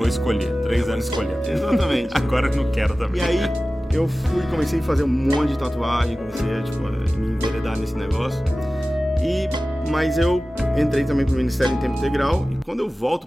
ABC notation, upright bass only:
X:1
M:6/8
L:1/8
Q:3/8=57
K:C#m
V:1 name="Upright bass" clef=bass
C,,4- C,, ^A,,, | B,,,4- B,,, ^B,,, | C,,4- C,, ^A,,, | B,,,4- B,,, ^B,,, |
C,,4- C,, ^A,,, | B,,,4- B,,, ^B,,, |]